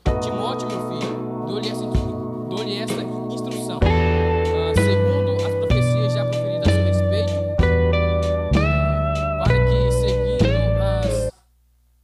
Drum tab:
CC |------------|x-----------|------------|
HH |x-xx-xx-xx-x|--xx-xx-xx-x|x-xx-xx-xx-x|
SD |---r-----r--|---o-----o--|---o-----o-o|
BD |o-----o-----|o-----o-----|o-----o-----|